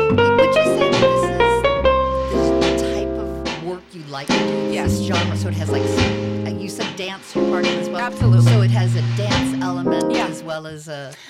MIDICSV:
0, 0, Header, 1, 5, 480
1, 0, Start_track
1, 0, Tempo, 836820
1, 52, Time_signature, 4, 2, 24, 8
1, 6052, End_track
2, 0, Start_track
2, 0, Title_t, "Hollow-body jazz guitar"
2, 0, Program_c, 0, 26
2, 104, Note_on_c, 0, 70, 81
2, 221, Note_on_c, 0, 72, 75
2, 233, Note_off_c, 0, 70, 0
2, 319, Note_off_c, 0, 72, 0
2, 321, Note_on_c, 0, 75, 80
2, 422, Note_off_c, 0, 75, 0
2, 465, Note_on_c, 0, 73, 74
2, 535, Note_off_c, 0, 73, 0
2, 587, Note_on_c, 0, 72, 74
2, 705, Note_on_c, 0, 65, 49
2, 714, Note_off_c, 0, 72, 0
2, 803, Note_on_c, 0, 70, 82
2, 852, Note_off_c, 0, 65, 0
2, 903, Note_off_c, 0, 70, 0
2, 943, Note_on_c, 0, 73, 88
2, 1015, Note_off_c, 0, 73, 0
2, 1062, Note_on_c, 0, 72, 77
2, 1927, Note_off_c, 0, 72, 0
2, 6052, End_track
3, 0, Start_track
3, 0, Title_t, "Grand piano"
3, 0, Program_c, 1, 0
3, 0, Control_c, 1, 64, 127
3, 0, Note_on_c, 1, 66, 64
3, 58, Note_off_c, 1, 66, 0
3, 59, Control_c, 1, 64, 0
3, 157, Control_c, 1, 64, 127
3, 370, Note_on_c, 1, 58, 42
3, 375, Note_on_c, 1, 61, 41
3, 375, Note_on_c, 1, 65, 42
3, 379, Note_on_c, 1, 67, 51
3, 1011, Note_off_c, 1, 58, 0
3, 1013, Note_off_c, 1, 61, 0
3, 1013, Note_off_c, 1, 65, 0
3, 1015, Note_off_c, 1, 67, 0
3, 1018, Control_c, 1, 64, 0
3, 1112, Control_c, 1, 64, 127
3, 1334, Note_on_c, 1, 58, 49
3, 1336, Note_on_c, 1, 60, 48
3, 1341, Note_on_c, 1, 64, 44
3, 1342, Note_on_c, 1, 67, 58
3, 1983, Note_off_c, 1, 58, 0
3, 1984, Note_off_c, 1, 60, 0
3, 1986, Note_off_c, 1, 64, 0
3, 1986, Note_off_c, 1, 67, 0
3, 1989, Control_c, 1, 64, 0
3, 2105, Control_c, 1, 64, 127
3, 2464, Note_on_c, 1, 56, 39
3, 2465, Note_on_c, 1, 60, 36
3, 2470, Note_on_c, 1, 63, 36
3, 2474, Note_on_c, 1, 67, 41
3, 2753, Note_off_c, 1, 56, 0
3, 2753, Note_off_c, 1, 60, 0
3, 2756, Note_off_c, 1, 63, 0
3, 2758, Note_off_c, 1, 67, 0
3, 3259, Note_on_c, 1, 68, 41
3, 3266, Note_on_c, 1, 60, 34
3, 3267, Note_on_c, 1, 63, 36
3, 3270, Note_on_c, 1, 67, 38
3, 3406, Note_off_c, 1, 68, 0
3, 3409, Note_off_c, 1, 60, 0
3, 3410, Note_off_c, 1, 63, 0
3, 3411, Note_off_c, 1, 67, 0
3, 3911, Control_c, 1, 64, 0
3, 3996, Control_c, 1, 64, 127
3, 4216, Note_on_c, 1, 56, 41
3, 4217, Note_on_c, 1, 60, 42
3, 4220, Note_on_c, 1, 61, 43
3, 4223, Note_on_c, 1, 65, 46
3, 4824, Note_off_c, 1, 56, 0
3, 4824, Note_off_c, 1, 60, 0
3, 4826, Note_off_c, 1, 61, 0
3, 4827, Note_off_c, 1, 65, 0
3, 4866, Control_c, 1, 64, 0
3, 4949, Control_c, 1, 64, 127
3, 5651, Note_on_c, 1, 55, 42
3, 5653, Note_on_c, 1, 58, 40
3, 5654, Note_on_c, 1, 60, 45
3, 5658, Note_on_c, 1, 63, 54
3, 5796, Note_off_c, 1, 55, 0
3, 5797, Note_off_c, 1, 58, 0
3, 5797, Note_off_c, 1, 60, 0
3, 5799, Note_off_c, 1, 63, 0
3, 5821, Control_c, 1, 64, 0
3, 5928, Control_c, 1, 64, 127
3, 6052, End_track
4, 0, Start_track
4, 0, Title_t, "Upright bass"
4, 0, Program_c, 2, 32
4, 55, Note_on_c, 2, 31, 91
4, 508, Note_off_c, 2, 31, 0
4, 531, Note_on_c, 2, 35, 71
4, 988, Note_off_c, 2, 35, 0
4, 1011, Note_on_c, 2, 36, 74
4, 1959, Note_off_c, 2, 36, 0
4, 2783, Note_on_c, 2, 43, 71
4, 3400, Note_off_c, 2, 43, 0
4, 3438, Note_on_c, 2, 44, 66
4, 3740, Note_off_c, 2, 44, 0
4, 4704, Note_on_c, 2, 46, 74
4, 5315, Note_off_c, 2, 46, 0
4, 5357, Note_on_c, 2, 48, 71
4, 5654, Note_off_c, 2, 48, 0
4, 6052, End_track
5, 0, Start_track
5, 0, Title_t, "Drums"
5, 54, Note_on_c, 9, 25, 32
5, 526, Note_on_c, 9, 38, 42
5, 526, Note_on_c, 9, 44, 45
5, 584, Note_off_c, 9, 38, 0
5, 584, Note_off_c, 9, 44, 0
5, 1011, Note_off_c, 9, 25, 0
5, 1011, Note_on_c, 9, 25, 41
5, 1497, Note_on_c, 9, 38, 44
5, 1497, Note_on_c, 9, 44, 50
5, 1555, Note_off_c, 9, 38, 0
5, 1555, Note_off_c, 9, 44, 0
5, 1980, Note_off_c, 9, 25, 0
5, 1980, Note_on_c, 9, 25, 36
5, 1980, Note_on_c, 9, 38, 32
5, 2037, Note_off_c, 9, 38, 0
5, 2461, Note_on_c, 9, 38, 47
5, 2519, Note_off_c, 9, 38, 0
5, 2944, Note_off_c, 9, 25, 0
5, 2944, Note_on_c, 9, 25, 45
5, 2944, Note_on_c, 9, 38, 36
5, 3001, Note_off_c, 9, 38, 0
5, 3423, Note_on_c, 9, 38, 45
5, 3481, Note_off_c, 9, 38, 0
5, 3901, Note_off_c, 9, 25, 0
5, 3901, Note_on_c, 9, 25, 39
5, 3901, Note_on_c, 9, 38, 33
5, 3958, Note_off_c, 9, 38, 0
5, 4376, Note_on_c, 9, 38, 44
5, 4434, Note_off_c, 9, 38, 0
5, 4854, Note_off_c, 9, 25, 0
5, 4854, Note_on_c, 9, 25, 42
5, 4854, Note_on_c, 9, 38, 39
5, 4911, Note_off_c, 9, 38, 0
5, 5335, Note_on_c, 9, 38, 49
5, 5392, Note_off_c, 9, 38, 0
5, 5813, Note_off_c, 9, 25, 0
5, 5813, Note_on_c, 9, 25, 43
5, 5813, Note_on_c, 9, 38, 36
5, 5871, Note_off_c, 9, 38, 0
5, 6052, Note_off_c, 9, 25, 0
5, 6052, End_track
0, 0, End_of_file